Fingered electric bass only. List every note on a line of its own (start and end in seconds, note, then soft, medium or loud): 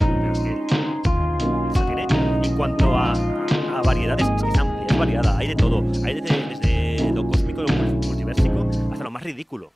0.01 0.50 A#1 loud
1.05 1.41 D#2 medium
1.41 1.71 B1 loud
2.10 2.71 B1 loud
2.80 3.29 A#1 loud
3.85 4.15 A#1 loud
4.21 4.50 G#1 medium
4.91 5.24 B1 loud
5.24 5.55 A1 medium
5.59 6.08 A#1 medium
6.64 7.00 D#2 loud
7.00 7.29 B1 loud
7.70 8.30 B1 loud
8.39 8.88 A#1 loud